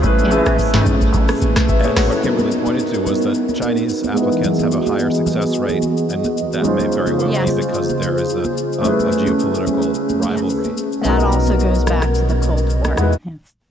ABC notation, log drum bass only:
X:1
M:4/4
L:1/16
Q:"Swing 16ths" 1/4=109
K:B
V:1 name="Log drum bass" clef=bass
=A,,,3 A,,,3 A,,,2 A,,, z A,,, B,,, A,,, z A,,, z | z16 | z16 | z16 |
z16 | z16 |]